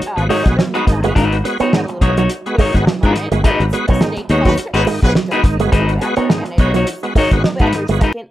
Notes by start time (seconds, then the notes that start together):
0.01 muted fingered electric bass stroke, closed hi-hat
0.16 G#1 G#3 B3 F#4, muted clean electric guitar stroke, closed hi-hat
0.29 G#2 D#3 G#3 D#4 F#4 C#5, open hi-hat
0.45 B1 G#3 B3 F#4, muted clean electric guitar stroke, kick, snare, closed hi-hat
0.57 F#3, muted clean electric guitar stroke, snare
0.74 G#3 B3 D#4 F#4 B4, muted clean electric guitar stroke, closed hi-hat
0.87 G#1 G#2 D#3, muted clean electric guitar stroke, kick, snare, closed hi-hat
1.03 G1 G#3 B3 F#4, muted clean electric guitar stroke, closed hi-hat
1.15 G#1 G#2 D#3 G#3 D#4 F#4 B4, kick, closed hi-hat
1.32 B3 F#4, closed hi-hat
1.44 G#3 B3 F#4, muted clean electric guitar stroke, closed hi-hat
1.60 B3 D#4 F#4 C#5, muted fingered electric bass stroke, closed hi-hat
1.73 G#2 D#3 G#3, muted clean electric guitar stroke, snare
1.88 muted clean electric guitar stroke, closed hi-hat
2.01 B1 G#3 B3 D#4 F#4 C#5, kick, closed hi-hat
2.17 F#3 B3 D#4 F#4 C#5, closed hi-hat
2.29 closed hi-hat
2.46 G#3 B3 F#4, muted clean electric guitar stroke, closed hi-hat
2.58 G#2 D#3 G#3 D#4 F#4 C#5, muted fingered electric bass stroke, kick, open hi-hat
2.74 G#1 G#3 B3 F#4, muted clean electric guitar stroke, kick, snare, closed hi-hat
2.87 F#3, muted clean electric guitar stroke, snare
3.03 G#2 G#3 B3 D#4 F#4 B4, muted clean electric guitar stroke, kick, closed hi-hat
3.16 G#2 D#3, muted clean electric guitar stroke, snare, closed hi-hat
3.31 G1 G#3 B3 F#4, muted clean electric guitar stroke, closed hi-hat
3.44 G#2 D#3 G#3 D#4 F#4 B4, kick, closed hi-hat
3.60 G#1 B3 F#4, closed hi-hat
3.73 G#3 B3 F#4, muted clean electric guitar stroke, closed hi-hat
3.88 B1 B3 D#4 F#4 C#5, kick, closed hi-hat
4.01 G#2 D#3 G#3, muted clean electric guitar stroke, snare
4.17 muted fingered electric bass stroke, muted clean electric guitar stroke, closed hi-hat
4.29 D#2 G#3 B3 D#4 F#4 C#5, closed hi-hat
4.45 F#3 G#3 B3 D#4 F#4 B4 C#5, kick, closed hi-hat
4.58 muted fingered electric bass stroke, muted clean electric guitar stroke, closed hi-hat
4.73 G#1 G#3 B3 D#4 F#4 B4, closed hi-hat
4.87 G#2 D#3 G#3, muted clean electric guitar stroke, open hi-hat
5.03 B1 G#3 B3 F#4 B4, muted clean electric guitar stroke, kick, snare, closed hi-hat
5.15 F#3, muted clean electric guitar stroke, snare
5.31 G#3 B3 D#4 F#4 B4, muted clean electric guitar stroke, closed hi-hat
5.43 G#1 G#2 D#3, muted clean electric guitar stroke, kick, snare, closed hi-hat
5.59 G1 G#3 B3 F#4, muted clean electric guitar stroke, closed hi-hat
5.72 G#1 G#2 D#3 G#3 D#4 F#4 B4, kick, closed hi-hat
5.89 B3 F#4, closed hi-hat
6.01 G#3 B3 F#4, muted clean electric guitar stroke, closed hi-hat
6.16 B3 D#4 F#4 C#5, muted fingered electric bass stroke, closed hi-hat
6.29 G#2 D#3 G#3, muted clean electric guitar stroke, snare
6.46 muted clean electric guitar stroke, closed hi-hat
6.58 B1 G#3 B3 D#4 F#4 C#5, kick, closed hi-hat
6.74 F#3 B3 D#4 F#4 C#5, closed hi-hat
6.87 closed hi-hat
7.03 G#3 B3 F#4, muted clean electric guitar stroke, closed hi-hat
7.15 G#2 D#3 G#3 D#4 F#4 C#5, muted fingered electric bass stroke, kick, open hi-hat
7.31 G#1 G#3 B3 F#4, muted clean electric guitar stroke, kick, snare, closed hi-hat
7.44 F#3, muted clean electric guitar stroke, snare
7.59 G#2 G#3 B3 D#4 F#4 B4, muted clean electric guitar stroke, kick, closed hi-hat
7.72 G#2 D#3, muted clean electric guitar stroke, snare, closed hi-hat
7.88 G1 G#3 B3 F#4, muted clean electric guitar stroke, closed hi-hat
8.01 G#2 D#3 G#3 D#4 F#4 B4, kick, closed hi-hat